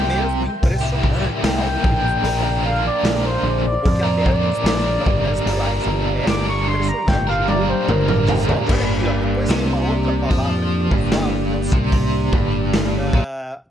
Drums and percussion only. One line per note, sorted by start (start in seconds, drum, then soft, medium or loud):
0.63 kick loud
0.63 open hi-hat medium
1.03 kick medium
1.44 snare loud
1.44 open hi-hat medium
1.84 kick loud
2.24 open hi-hat medium
3.05 snare loud
3.05 open hi-hat medium
3.86 kick medium
3.86 open hi-hat medium
4.26 kick medium
4.66 snare loud
4.66 open hi-hat medium
5.06 kick loud
5.47 open hi-hat medium
6.27 snare loud
6.27 open hi-hat medium
7.08 kick loud
7.08 snare medium
7.48 high tom medium
7.89 mid tom medium
8.08 mid tom medium
8.28 floor tom loud
8.49 floor tom medium
8.69 kick loud
8.69 crash loud
9.51 snare loud
9.51 open hi-hat medium
10.31 kick loud
10.31 open hi-hat medium
10.91 kick medium
11.12 snare loud
11.12 open hi-hat medium
11.72 kick loud
11.92 kick medium
11.92 open hi-hat medium
12.33 kick loud
12.73 snare medium
12.73 open hi-hat medium
13.13 kick loud